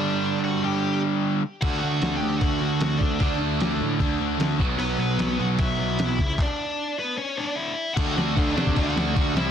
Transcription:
<<
  \new Staff \with { instrumentName = "Lead electric guitar" } { \time 4/4 \key b \minor \tempo 4 = 151 <d' d''>4 <fis' fis''>8 <g' g''>4 r4. | <fis' fis''>8 <fis' fis''>4 <g' g''>8 <fis' fis''>4. <d' d''>8~ | <d' d''>8 r2. r8 | <b b'>8 <b b'>4 <fis' fis''>8 <e' e''>2 |
<d' d''>4. <b b'>8 <cis' cis''>8 <d' d''>8 <e' e''>4 | \key d \mixolydian <fis' fis''>4 <d' d''>4 <fis' fis''>4. <e' e''>8 | }
  \new Staff \with { instrumentName = "Distorted electric guitar" } { \time 4/4 \key b \minor <g, d g>2.~ <g, d g>8 r8 | <d a d'>1 | <d a d'>2.~ <d a d'>8 <b, fis b>8~ | <b, fis b>2.~ <b, fis b>8 r8 |
r1 | \key d \mixolydian <d a d'>8 <d a d'>8 <d a d'>8 <d a d'>8 <d a d'>8 <d a d'>8 <d a d'>8 <c g c'>8 | }
  \new Staff \with { instrumentName = "Overdriven electric guitar" } { \time 4/4 \key b \minor <g, d g>4. <g, d g>2 r8 | <d a d'>2 <d a d'>2 | <d a d'>2 <d a d'>4. <b, fis b>8~ | <b, fis b>4. <b, fis b>2 r8 |
r1 | \key d \mixolydian <d a d'>8 <d a d'>8 <d a d'>8 <d a d'>8 <d a d'>8 <d a d'>8 <d a d'>8 <c g c'>8 | }
  \new Staff \with { instrumentName = "Picked electric bass" } { \clef bass \time 4/4 \key b \minor r1 | d,8 d,8 d,8 d,8 d,8 d,8 d,8 d,8 | d,8 d,8 d,8 a,8 d,8 d,8 d,8 b,,8 | b,,8 b,,8 b,,8 b,,8 b,,8 b,,8 b,,8 cis,8 |
r1 | \key d \mixolydian d,8 d,8 d,8 c8 d,8 d,8 d,8 c,8 | }
  \new DrumStaff \with { instrumentName = "Drums" } \drummode { \time 4/4 r4 r4 r4 r4 | <cymc bd>4 <cymr sn>4 <bd cymr>4 <cymr sn>8 bd8 | <bd cymr>4 <cymr sn>4 <bd cymr>4 <cymr sn>8 bd8 | cymr4 <cymr sn>4 <bd cymr>4 <cymr sn>8 bd8 |
<hc bd>4 r4 r4 r4 | <cymc bd>8 sn8 <cymc bd>8 sn16 bd16 <cymc bd>8 sn8 <cymc bd>8 sn8 | }
>>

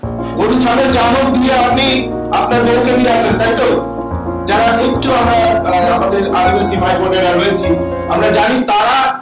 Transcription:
\new Staff \with { instrumentName = "Grand piano" } { \time 3/4 \key bes \minor \tempo 4 = 108 << { r2. | r2. | r2. | r2 r8 ges''8 |
f''4 ees''8 des''8 c''8 des''8 | } \\ { bes,,16 <des' f'>16 bes16 <des' f'>8 <des' f'>16 f,16 <des' f'>8 <des' f'>16 bes16 <des' f'>16 | bes,,16 <ees' ges'>16 bes16 <ees' ges'>8 <ees' ges'>16 bes,16 <ees' ges'>8 <ees' ges'>16 bes16 <ees' ges'>16 | bes,,16 <des' f'>16 bes16 <des' f'>8 <des' f'>16 f,16 <des' f'>8 <des' f'>16 bes16 <des' f'>16 | bes,,16 <des' f'>16 f,16 <des' f'>8 <des' f'>16 bes16 <des' f'>8 <des' f'>16 f,16 <des' f'>16 |
bes,,16 <des' f'>16 f16 <des' f'>8 <des' f'>16 f,16 <des' f'>8 <des' f'>16 f16 <des' f'>16 | } >> }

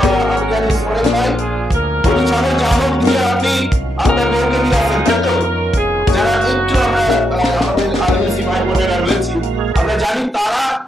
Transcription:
<<
  \new Staff \with { instrumentName = "Horn section" } { \time 6/8 \key fis \major \tempo 4. = 60 << { ais'8 ais'8 gis'4 gis'8 ais'8 | ais'8 gis'8 ais'8 ais'8 ais'8 r8 | ais'8 ais'8 gis'8 ais'8 ais'8 gis'8 | fis'2 r4 |
r2. | } \\ { <cis' fis'>4 <d' eis'>4. r8 | <cis' fis'>4. r4. | <dis' eis'>4. r4. | <ais dis'>2 r4 |
r2. | } >> }
  \new Staff \with { instrumentName = "Upright piano" } { \time 6/8 \key fis \major <b fis' gis' ais' cis''>4 r8 <ais d' eis' gis' d''>4 r8 | <ais dis' fis' cis'' eis''>4 r8 <ais dis' eis' fis' cis''>4 r8 | <b dis' eis' gis' cis''>4 r8 <b dis' e' gis' cis''>4 r8 | <ais dis' fis' gis' cis''>4 r8 <ais dis' fis' gis' cis''>4 r8 |
<ais cis' eis' fis' cis''>4 r8 <ais cis' eis' fis' dis''>4 r8 | }
  \new Staff \with { instrumentName = "Upright piano" } { \clef bass \time 6/8 \key fis \major gis,4. ais,4. | dis4. r4. | cis4. r4. | r2 ais''8 dis''8 |
r2. | }
  \new Staff \with { instrumentName = "Tonewheel organ" } { \time 6/8 \key fis \major <fis b ais' cis''>4. <eis ais d' fis' gis'>4. | <dis eis fis cis' eis''>2. | <dis b cis' eis'>2. | <dis gis ais fis'>2. |
r4 eis'8 fis'8. gis'16 ais'8 | }
  \new Staff \with { instrumentName = "Tonewheel organ" } { \time 6/8 \key fis \major r2. | r2. | r2. | r2. |
<gis ais eis''>4. r8 <gis ais eis''>8 r8 | }
  \new Staff \with { instrumentName = "Fingered electric bass" } { \clef bass \time 6/8 \key fis \major gis,,4. ais,,4 d,8 | dis,4. fis,4 bis,,8 | cis,4. eis,4 eis,,8 | fis,,4. ais,,4 eis,,8 |
fis,,4. ais,,4 bis,,8 | }
  \new DrumStaff \with { instrumentName = "Drums" } \drummode { \time 6/8 <hh bd>8 hh8 <hh bd>8 <hh sn>8 hh8 <hh bd>8 | <hh bd>8 hh8 <hh bd>8 <hh sn>8 hh8 <hh bd>8 | <hh bd>8 hh8 <hh bd>8 <hh sn>8 hh8 <hh bd>8 | <hh bd>8 hh8 <hh bd>8 sn8 sn16 sn16 sn16 sn16 |
<cymc bd>8 hh8 <hh bd>8 <hh sn>8 hh8 <hh bd>8 | }
>>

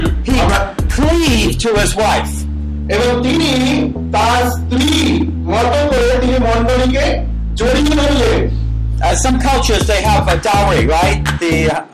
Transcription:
<<
  \new Staff \with { instrumentName = "Analog synth bass" } { \clef bass \time 4/4 \key e \mixolydian \tempo 4 = 123 e,,8 e,,4 e,,4 e,,4 e,,8 | d,1 | e,1 | a,,2.~ a,,8 a,,8~ |
a,,1 | r8 d,4 d,4 d,4 d,8 | }
  \new DrumStaff \with { instrumentName = "Drums" } \drummode { \time 4/4 <hh bd>8 hh16 bd16 <hc hh>8 <hh bd>16 hh16 <hh bd>8 <hh bd>8 r4 | r4 r4 r4 r4 | r4 r4 r4 r4 | r4 r4 r4 r4 |
r4 r4 r4 r4 | <cymc hh bd>8 hh16 bd16 <hc hh>8 <hh bd>16 hh16 <hh bd>8 <hh bd>8 <hc hh>8 hho8 | }
>>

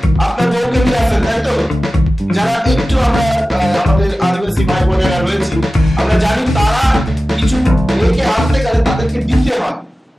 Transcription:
<<
  \new Staff \with { instrumentName = "Clean electric guitar" } { \clef bass \time 4/4 \key c \dorian \tempo 4 = 126 ees8 r16 f8 r16 c16 d8 r4 r16 d8 | ees8 r16 f8 r16 c16 d8 r16 c8 r8 d8 | ees8 r16 f8 r16 c16 d8 r16 c8 r8 d8 | ees8 r16 f8 r16 c16 d8 r16 c8 r8 d8 |
ees8 r16 f8 r16 c16 d8 r16 c8 r8 d8 | }
  \new Staff \with { instrumentName = "Fingered electric bass" } { \clef bass \time 4/4 \key c \dorian c,16 r8 c16 r16 c8. d,8. d,8. d,16 r16 | c,16 r16 g,8 c16 r16 c16 r16 d,4~ d,16 c,16 g,16 r16 | c,16 r8 c16 r16 a,,8. d,8. d,8. d,16 r16 | c,8. ees,16 c,16 r16 ees,16 r8 d,8 d,4 d,16 |
c,8. ees,16 c,16 r16 ees,16 r8 d,8 d,4 d,16 | }
  \new DrumStaff \with { instrumentName = "Drums" } \drummode { \time 4/4 <hh bd>16 bd16 <hh sn>16 hh16 hh8 <hh bd>16 <hh sn>16 <hh bd>16 bd16 <hh sn>16 <hh sn>16 hh16 sn16 hh16 sn16 | <hh bd>16 bd16 hh16 sn16 hh8 <hh bd>16 sn16 <hh bd>16 bd16 <hh sn>16 hh16 hh16 sn16 hho16 <hh sn>16 | <hh bd>16 bd16 <hh sn>16 hh16 hh8 <hh bd>16 <hh sn>16 <hh bd>16 <bd sn>16 <hh sn>16 hh16 hh16 sn16 hh16 sn16 | <cymc hh bd>16 hh16 <hh sn>16 <hh bd>16 hh16 hh16 hho16 <hh bd>16 hh16 bd16 <hh sn>16 <hh sn>16 hh16 <hh sn>16 <hho bd>16 sn16 |
<hh bd>16 hh16 <hh sn>16 bd16 hh16 <hh sn>16 hho16 bd16 hh16 <hh bd>16 <hh sn>16 sn16 hh16 hh16 <hho bd>16 hh16 | }
>>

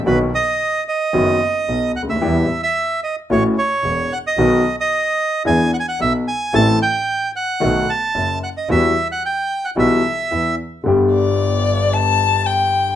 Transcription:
<<
  \new Staff \with { instrumentName = "Violin" } { \time 4/4 \key e \minor \tempo 4 = 111 r1 | r1 | r1 | r1 |
r1 | \key g \major r8 d''4. a''4 g''4 | }
  \new Staff \with { instrumentName = "Bandoneon" } { \time 4/4 \key e \minor b'8 dis''4 dis''2 fis''16 e''16~ | e''8. e''8. dis''8 cis''8 cis''4 fis''16 dis''16~ | dis''8. dis''4~ dis''16 gis''8 fis''32 gis''32 fis''16 e''8 gis''8 | a''8 g''4 fis''4 a''4 fis''16 dis''16 |
e''8. fis''16 g''8. fis''16 e''4. r8 | \key g \major r1 | }
  \new Staff \with { instrumentName = "Grand piano" } { \clef bass \time 4/4 \key e \minor <b,, b, dis fis b fis'>8 r4. <fis,, fis, dis fis b fis'>8 r8 <b,, b,>8 r32 cis,32 d,32 dis,32 | <e, e g b g'>8 r4. <a,, a, e a cis' fis'>8 r8 <e,, e,>8 r8 | <b,, b, dis fis b fis'>8 r4. <e, e b d' gis'>8 r8 <b,, b,>8 r8 | <a,, a, e a c' a'>8 r4. <b,, b, dis a b fis'>8 r8 <fis,, fis,>8 r8 |
<e, e g b fis'>8 r4. <b,, b, e g b fis'>8 r8 <e, e>8 r8 | \key g \major <g,, g, d g b g'>1 | }
  \new Staff \with { instrumentName = "Double bass" } { \clef bass \time 4/4 \key e \minor b,,8 r4. fis,,8 r8 b,,8 d,8 | e,8 r4. a,,8 r8 e,,8 r8 | b,,8 r4. e,8 r8 b,,8 r8 | a,,8 r4. b,,8 r8 fis,,8 r8 |
e,8 r4. b,,8 r8 e,8 r8 | \key g \major g,,1 | }
>>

